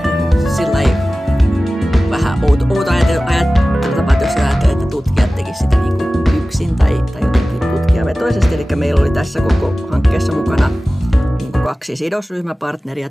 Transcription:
Already playing: D3 E3 B3 A5
0.04 E2 D5, closed hi-hat
0.19 E2, closed hi-hat
0.32 F#1 F#3 G#3 A3 C#4 E4 B4, kick, closed hi-hat
0.46 C#5, closed hi-hat
0.58 E5, closed hi-hat
0.73 F#1, closed hi-hat
0.86 F#2, kick, snare, clap
1.00 closed hi-hat
1.13 closed hi-hat
1.27 C#2, closed hi-hat
1.40 F#2 G#3 A#3 E4 A#4, kick, closed hi-hat
1.55 closed hi-hat
1.67 closed hi-hat
1.81 E2, closed hi-hat
1.94 F#2, kick, snare, clap
2.08 closed hi-hat
2.21 F#1, closed hi-hat
2.36 A#1, closed hi-hat
2.48 B1 D3 A3 B3 C#4, kick, closed hi-hat
2.75 D5, closed hi-hat
2.89 B1, closed hi-hat
3.02 B2 E5, kick, snare, clap
3.16 closed hi-hat
3.21 F#5
3.29 C#2 C#3 F3 G#3 B3 F4, closed hi-hat
3.39 F5
3.43 closed hi-hat
3.56 C#5, kick, clap
3.75 B4
3.83 clap
3.93 C#5
3.98 F2
4.10 C#3 E5, kick, clap
4.25 clap
4.29 F5
4.38 C#2, clap
4.52 F1, clap
4.64 F#1 A3 E4 F#4 C#5, kick, closed hi-hat
4.91 closed hi-hat
5.06 F#1, closed hi-hat
5.18 F#2, kick, snare, clap
5.33 C#5 G#5
5.45 E5 A5, closed hi-hat
5.60 C#2 C#5 F#5, closed hi-hat
5.72 F#2 A#3 E4 F#4 C#5, kick, closed hi-hat
5.99 A#3 E4 F#4 C#5, closed hi-hat
6.14 E2, closed hi-hat
6.26 F#2, kick, snare, clap
6.41 closed hi-hat
6.53 F#1, open hi-hat
6.68 A#1, closed hi-hat
6.80 B1 B3 D4 A4 C#5, kick, closed hi-hat
6.95 closed hi-hat
7.08 closed hi-hat
7.21 B1 B3 D4 A4 C#5, closed hi-hat
7.35 B2, kick, snare, clap
7.49 closed hi-hat
7.61 E2 B3 E4 A4 D5, closed hi-hat
7.76 closed hi-hat
7.89 kick, closed hi-hat
8.04 closed hi-hat
8.15 B3 E4 A4 D5, closed hi-hat
8.30 A2, closed hi-hat
8.42 E3, kick, snare, clap
8.69 E2, open hi-hat
8.84 E2, closed hi-hat
8.96 F#1 A3 E4 F#4 C#5, kick, closed hi-hat
9.24 closed hi-hat
9.37 F#1 A3 E4 F#4 C#5, closed hi-hat
9.50 F#2, kick, snare, clap
9.65 closed hi-hat
9.78 closed hi-hat
9.92 C#2, closed hi-hat
10.05 F#2 A#3 E4 F#4 C#5, kick, closed hi-hat
10.31 G#3 E4 F#4 C#5, closed hi-hat
10.38 A#3
10.46 E2, closed hi-hat
10.59 F#2, kick, snare, clap
10.73 closed hi-hat
10.86 F#1, open hi-hat
11.00 A#1, closed hi-hat
11.13 B1 B3 D4 A4 C#5, kick, closed hi-hat
11.40 closed hi-hat
11.54 B1 B3 D4 A4 C#5, closed hi-hat

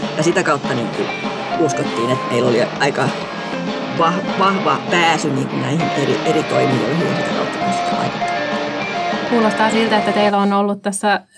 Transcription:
0.02 G1 G2 D3, snare, open hi-hat
0.17 G1 G2 D3 G3, open hi-hat
0.32 G1 G2 D3, kick, open hi-hat
0.48 G1 G2 D3, open hi-hat
0.63 D2 G2 D3 G3, snare, open hi-hat
0.78 D#2 G2 D3, kick, open hi-hat
0.93 F1 F2 C3 F3, kick, crash
1.08 F1 F2 C3 G4 G5, open hi-hat
1.23 F1 F2 C3, snare, open hi-hat
1.38 F1 F2 C3 F3, open hi-hat
1.51 F1 F2 C3 F4 F5, kick, open hi-hat
1.69 F1 F2 C3, open hi-hat
1.74 D4 D5
1.81 C2 F2 C3 C4 C5, snare, open hi-hat
1.86 F3
1.97 G1 C5 C6, kick, open hi-hat
2.01 F2 C3
2.15 G#1 G#2 D#3 G#3, kick, open hi-hat
2.30 G#1 G#2 D#3, open hi-hat
2.45 G#1 G#2 D#3, snare, open hi-hat
2.60 G#1 G#2 D#3 G#3, open hi-hat
2.76 G#1 G#2 D#3, kick, open hi-hat
2.91 G#1 G#2 D#3, open hi-hat
3.06 A1 G#2 D#3 G#3, snare, open hi-hat
3.21 A#1 A#2 F3 A#3, kick, open hi-hat
3.36 A#1 A#2 F3 A#3, open hi-hat
3.52 A#1 A#2 F3 C4 C5, open hi-hat
3.67 A#1 A#2 F3, snare, open hi-hat
3.82 A#1 A#2 F3 A#3, open hi-hat
3.97 A#1 A#2 F3 D4 D5, kick, open hi-hat
4.12 A#1 A#2 F3, open hi-hat
4.23 C4 C5
4.27 F1 A#2 F3 A#3, snare, open hi-hat
4.32 A#4
4.42 F1 F2 C3 F3 A3 A4, kick, crash
4.57 F1 F2 C3 F3
4.73 F1 F2 C3, open hi-hat
4.88 F1 F2 C3, snare, open hi-hat
5.03 F1 F2 C3 F3, open hi-hat
5.20 F2 C3
5.35 F2 C3
5.50 F2 C3 F3
5.66 F2 C3
5.79 D#2 D#3 G3 A#3 D#4 F4 F5, kick, crash
5.95 D#2 D#4 D#5, crash
6.10 D#2, snare, crash
6.25 D#2 F4 F5, kick, crash
6.40 A#1 G4 G5, kick, crash
6.55 D#2 D#3 A#3 D#4 F4 F5, crash
6.69 D#2 D#3 A#3 D#4 D#5, snare, crash
6.74 D#4
6.85 D#4 D#5, kick, crash
7.00 F1 F2 C3 F3 A3 C4 D4 F4 D5, kick, crash
7.15 F1 D4 D5, crash
7.30 F1 C4 C5, snare, crash
7.46 F1 D#4 D#5, kick, crash
7.61 C2 F4 F5, kick, crash
7.76 F1 F2 C3 F3, crash
7.91 F1 F2 C3 F3, snare, crash
8.06 F1 A#2 F3 A#3 D4 F4, kick, crash
8.21 F1 F4 F5, crash
8.35 F1 D4 D5, crash
8.51 F1, snare, crash
8.67 F1, kick, crash
8.80 C2 A#2 F3 G4 G5, kick, crash
8.85 A#3
8.95 F1 F3 A#3 F4 F5, crash
9.00 A#2
9.11 F1 D#4 D#5, snare, crash
9.25 A#2 F3 D4 D#4 D#5, kick, crash
9.29 A#3 F4
9.40 F1 D4 D5, kick, crash
9.56 F1, crash
9.68 F1 C4 C5, snare, crash
9.86 F1, kick, crash
9.98 C2 A#2 F4 F5, kick, crash
10.03 F3 A#3
10.16 F1 A#2 F3 A#3, crash

